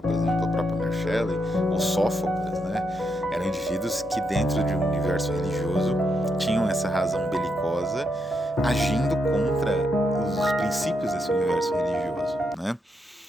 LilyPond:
<<
  \new Staff \with { instrumentName = "Grand piano" } { \time 9/8 \key d \lydian \tempo 4. = 43 << { r1 r8 | r1 r8 | r2 <gis'' dis''' eis''' ais'''>2~ <gis'' dis''' eis''' ais'''>8 | } \\ { cis''16 fis''16 cis''16 b'16 a'16 b'16 cis''16 d''16 cis''16 fis''16 cis''16 fis''16 b'16 b''16 cis''16 d''16 cis''16 fis''16 | d''16 e''16 d''16 b'16 a'16 b'16 d''16 e''16 d''16 e''16 d''16 e''16 b'16 b''16 d''16 e''16 d''16 e''16 | dis''16 eis''16 dis''16 ais'16 gis'16 ais'16 dis''16 eis''16 dis''16 eis''16 dis''16 eis''16 ais'16 ais''16 dis''16 eis''16 dis''16 eis''16 | } >> }
  \new Staff \with { instrumentName = "Grand piano" } { \clef bass \time 9/8 \key d \lydian a,,4. fis2~ fis8 r8 | d,4. fis2~ fis8 r8 | cis,4. gis2~ gis8 r8 | }
>>